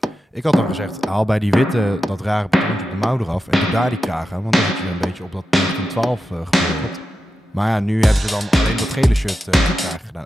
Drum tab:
CC |----------------|----------------|----------------|----------------|
HH |----------------|----------------|----------------|----------------|
SD |----o-------o---|----o-------o---|----o-------o---|----o-----------|
BD |o---o---o---o---|o---o---o---o---|o---o---o---o---|o---o-----------|

CC |x---------------|
HH |xxoxxxoxxxoxxxox|
SD |----o-------o---|
BD |o---o---o---o---|